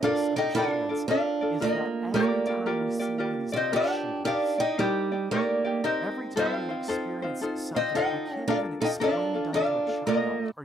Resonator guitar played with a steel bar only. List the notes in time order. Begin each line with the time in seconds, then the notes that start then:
0.04 D5 F5
0.38 D#5 G5
0.58 D5 F5
1.11 D5 F5
1.63 A#4 D#5
2.16 A#4 D5
3.56 C5 D#5
3.76 D5 G5
4.27 D5 F5
4.60 D#5 G5
4.80 G4 C5
5.32 A#4 D5
5.85 C5 D#5
6.39 C5 E5
6.56 F5
7.76 C5 D#5
7.97 D#5 G5
8.39 F5
8.50 D5 F5
8.84 D#5 G5
9.04 D5 F5
9.56 D5 F5
10.08 A#4 D#5
10.48 D5